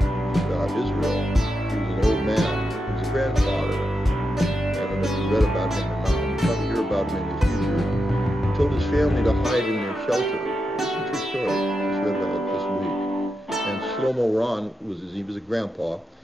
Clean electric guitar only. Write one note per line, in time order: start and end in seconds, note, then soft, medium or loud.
0.00 0.65 G3 medium
0.00 0.35 B3 medium
0.00 0.36 D4 medium
0.00 0.32 B4 medium
0.34 0.68 B3 medium
0.34 0.66 D4 medium
0.34 0.68 B4 medium
0.66 1.33 G3 medium
0.66 1.02 B3 medium
0.66 1.03 D4 medium
0.66 1.00 B4 medium
1.01 1.34 B3 medium
1.01 1.35 D4 medium
1.01 1.33 B4 medium
1.36 2.03 A2 loud
1.36 2.02 A3 loud
1.36 1.71 C#4 medium
1.36 1.70 E4 medium
1.36 1.68 A4 loud
1.69 2.03 C#4 medium
1.69 2.04 E4 medium
1.69 2.05 A4 medium
2.03 2.69 A3 medium
2.03 2.38 C#4 medium
2.03 2.37 E4 medium
2.03 2.35 A4 medium
2.36 2.70 C#4 medium
2.36 2.71 E4 medium
2.36 2.72 A4 medium
2.70 3.36 A3 medium
2.70 3.05 C#4 medium
2.70 3.04 E4 medium
2.70 3.02 A4 medium
3.03 3.37 C#4 medium
3.03 3.37 E4 medium
3.03 3.36 A4 medium
3.37 4.03 G3 medium
3.37 3.72 B3 medium
3.37 3.73 D4 loud
3.37 3.70 B4 medium
3.71 4.06 B3 medium
3.71 4.05 D4 medium
3.71 4.07 B4 medium
4.05 4.71 G3 medium
4.05 4.40 B3 medium
4.05 4.42 D4 medium
4.05 4.38 B4 medium
4.40 4.74 B3 medium
4.40 4.73 D4 medium
4.40 4.75 B4 medium
4.72 5.38 G3 medium
4.72 5.07 B3 medium
4.72 5.08 D4 medium
4.72 5.05 B4 medium
5.06 5.39 B3 medium
5.06 5.40 D4 medium
5.06 5.38 B4 medium
5.40 6.08 A2 loud
5.40 6.06 A3 medium
5.40 5.77 C#4 loud
5.40 5.75 E4 loud
5.40 5.74 A4 loud
5.75 6.08 C#4 medium
5.75 6.09 E4 medium
5.75 6.10 A4 medium
6.07 6.74 A3 medium
6.07 6.44 C#4 medium
6.07 6.42 E4 medium
6.07 6.41 A4 medium
6.42 6.75 C#4 medium
6.42 6.76 E4 medium
6.42 6.77 A4 medium
6.75 7.40 A3 medium
6.75 7.10 C#4 medium
6.75 7.08 E4 medium
6.75 7.07 A4 medium
7.08 7.42 C#4 medium
7.08 7.41 E4 medium
7.08 7.40 A4 medium
7.41 8.07 G3 loud
7.41 7.75 B3 medium
7.41 7.77 D4 loud
7.41 7.73 B4 medium
7.75 8.09 B3 medium
7.75 8.08 D4 medium
7.75 8.10 B4 medium
8.08 8.75 G3 medium
8.08 8.43 B3 medium
8.08 8.45 D4 medium
8.08 8.42 B4 medium
8.43 8.78 B3 medium
8.43 8.76 D4 soft
8.43 8.79 B4 medium
8.76 9.42 G3 medium
8.76 9.11 B3 medium
8.76 9.12 D4 medium
8.76 9.09 B4 medium
9.10 9.43 B3 medium
9.10 9.44 D4 medium
9.10 9.42 B4 medium
9.44 9.77 A3 medium
9.44 9.77 C#4 medium
9.44 9.77 E4 medium
9.44 9.76 A4 loud
9.77 10.10 A3 medium
9.77 10.10 C#4 medium
9.77 10.10 E4 medium
9.77 10.11 A4 medium
10.11 10.45 A3 medium
10.11 10.45 C#4 medium
10.11 10.45 E4 medium
10.11 10.44 A4 medium
10.45 10.77 A3 medium
10.45 10.77 C#4 medium
10.45 10.78 E4 medium
10.45 10.78 A4 medium
10.78 11.22 A3 medium
10.78 11.22 C#4 medium
10.78 11.23 E4 medium
10.78 11.23 A4 medium
11.46 11.80 G3 medium
11.46 11.79 B3 medium
11.46 11.80 D4 medium
11.46 11.79 B4 loud
11.80 12.12 G3 medium
11.80 12.13 B3 medium
11.80 12.13 D4 medium
11.80 12.13 B4 medium
12.13 12.47 G3 medium
12.13 12.47 B3 medium
12.13 12.47 D4 medium
12.13 12.46 B4 medium
12.47 12.80 G3 medium
12.47 12.81 B3 medium
12.47 12.80 D4 medium
12.47 12.81 B4 medium
12.81 13.25 G3 medium
12.81 13.25 B3 medium
12.81 13.25 D4 medium
12.81 13.25 B4 medium
13.48 13.82 A3 medium
13.48 13.82 C#4 medium
13.48 13.81 E4 loud
13.48 13.81 A4 medium
13.82 14.09 A3 medium
13.82 14.09 C#4 medium
13.82 14.09 E4 medium
13.82 14.09 A4 medium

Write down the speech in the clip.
uh, Israel. He was an old man. He was a grandfather. I don't know if you've read about him or not. You'll probably hear about him in the future. He told his family to hide in their shelter. This is a true story. Just read about it this week. And Shlomo Ron was he was a grandpa,